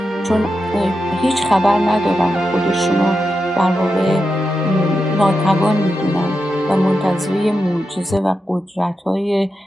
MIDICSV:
0, 0, Header, 1, 7, 480
1, 0, Start_track
1, 0, Key_signature, -1, "major"
1, 0, Tempo, 941915
1, 238, Time_signature, 4, 2, 24, 8
1, 2159, Tempo, 981997
1, 2639, Tempo, 1018676
1, 4031, End_track
2, 0, Start_track
2, 0, Title_t, "Cor anglais"
2, 0, Program_c, 0, 69
2, 0, Note_on_c, 0, 70, 60
2, 235, Note_on_c, 0, 81, 74
2, 242, Note_off_c, 0, 70, 0
2, 1197, Note_on_c, 0, 77, 74
2, 1205, Note_off_c, 0, 81, 0
2, 1909, Note_off_c, 0, 77, 0
2, 1912, Note_on_c, 0, 76, 61
2, 2160, Note_on_c, 0, 75, 65
2, 2167, Note_off_c, 0, 76, 0
2, 2388, Note_on_c, 0, 74, 65
2, 2395, Note_off_c, 0, 75, 0
2, 2973, Note_off_c, 0, 74, 0
2, 3112, Note_on_c, 0, 72, 51
2, 3579, Note_off_c, 0, 72, 0
2, 4031, End_track
3, 0, Start_track
3, 0, Title_t, "Violin section"
3, 0, Program_c, 1, 48
3, 0, Note_on_c, 1, 67, 44
3, 215, Note_off_c, 1, 67, 0
3, 233, Note_on_c, 1, 72, 49
3, 3096, Note_off_c, 1, 72, 0
3, 3113, Note_on_c, 1, 69, 44
3, 3961, Note_off_c, 1, 69, 0
3, 4031, End_track
4, 0, Start_track
4, 0, Title_t, "Cello section"
4, 0, Program_c, 2, 48
4, 0, Note_on_c, 2, 67, 49
4, 235, Note_on_c, 2, 69, 57
4, 240, Note_off_c, 2, 67, 0
4, 474, Note_on_c, 2, 67, 51
4, 478, Note_off_c, 2, 69, 0
4, 718, Note_off_c, 2, 67, 0
4, 721, Note_on_c, 2, 65, 51
4, 958, Note_on_c, 2, 67, 51
4, 959, Note_off_c, 2, 65, 0
4, 1195, Note_off_c, 2, 67, 0
4, 1197, Note_on_c, 2, 69, 53
4, 1428, Note_off_c, 2, 69, 0
4, 1435, Note_on_c, 2, 67, 53
4, 1671, Note_on_c, 2, 65, 53
4, 1673, Note_off_c, 2, 67, 0
4, 1913, Note_off_c, 2, 65, 0
4, 1915, Note_on_c, 2, 69, 55
4, 2158, Note_off_c, 2, 69, 0
4, 2159, Note_on_c, 2, 67, 59
4, 2629, Note_off_c, 2, 67, 0
4, 2636, Note_on_c, 2, 65, 49
4, 2873, Note_on_c, 2, 67, 44
4, 2875, Note_off_c, 2, 65, 0
4, 3116, Note_off_c, 2, 67, 0
4, 3120, Note_on_c, 2, 69, 42
4, 3842, Note_off_c, 2, 69, 0
4, 4031, End_track
5, 0, Start_track
5, 0, Title_t, "Harp"
5, 0, Program_c, 3, 46
5, 0, Note_on_c, 3, 43, 39
5, 0, Note_on_c, 3, 58, 33
5, 0, Note_on_c, 3, 62, 31
5, 0, Note_on_c, 3, 67, 33
5, 141, Note_on_c, 3, 41, 44
5, 159, Note_off_c, 3, 43, 0
5, 166, Note_on_c, 3, 60, 38
5, 182, Note_off_c, 3, 58, 0
5, 188, Note_on_c, 3, 65, 38
5, 203, Note_off_c, 3, 62, 0
5, 211, Note_on_c, 3, 72, 40
5, 227, Note_off_c, 3, 67, 0
5, 2068, Note_on_c, 3, 51, 46
5, 2084, Note_off_c, 3, 60, 0
5, 2090, Note_on_c, 3, 60, 39
5, 2112, Note_on_c, 3, 67, 40
5, 2128, Note_off_c, 3, 41, 0
5, 2129, Note_off_c, 3, 72, 0
5, 2135, Note_on_c, 3, 72, 37
5, 2152, Note_off_c, 3, 65, 0
5, 3031, Note_on_c, 3, 50, 37
5, 3053, Note_on_c, 3, 62, 30
5, 3073, Note_on_c, 3, 78, 33
5, 3095, Note_off_c, 3, 51, 0
5, 3095, Note_on_c, 3, 69, 30
5, 3116, Note_off_c, 3, 67, 0
5, 3950, Note_off_c, 3, 60, 0
5, 3991, Note_on_c, 3, 43, 45
5, 3992, Note_off_c, 3, 72, 0
5, 4006, Note_off_c, 3, 62, 0
5, 4012, Note_on_c, 3, 62, 39
5, 4031, Note_off_c, 3, 43, 0
5, 4031, Note_off_c, 3, 50, 0
5, 4031, Note_off_c, 3, 62, 0
5, 4031, Note_off_c, 3, 69, 0
5, 4031, Note_off_c, 3, 78, 0
5, 4031, End_track
6, 0, Start_track
6, 0, Title_t, "Violin section"
6, 0, Program_c, 4, 48
6, 0, Note_on_c, 4, 58, 45
6, 0, Note_on_c, 4, 62, 45
6, 238, Note_off_c, 4, 58, 0
6, 238, Note_off_c, 4, 62, 0
6, 240, Note_on_c, 4, 60, 58
6, 244, Note_on_c, 4, 65, 56
6, 2156, Note_on_c, 4, 67, 58
6, 2160, Note_off_c, 4, 65, 0
6, 3099, Note_off_c, 4, 60, 0
6, 3117, Note_on_c, 4, 62, 44
6, 3598, Note_on_c, 4, 66, 41
6, 3600, Note_off_c, 4, 67, 0
6, 3963, Note_off_c, 4, 62, 0
6, 3979, Note_off_c, 4, 66, 0
6, 4031, End_track
7, 0, Start_track
7, 0, Title_t, "Viola section"
7, 0, Program_c, 5, 48
7, 0, Note_on_c, 5, 55, 49
7, 217, Note_off_c, 5, 55, 0
7, 237, Note_on_c, 5, 53, 55
7, 2136, Note_off_c, 5, 53, 0
7, 2154, Note_on_c, 5, 51, 57
7, 3097, Note_off_c, 5, 51, 0
7, 3119, Note_on_c, 5, 50, 48
7, 3981, Note_off_c, 5, 50, 0
7, 4031, End_track
0, 0, End_of_file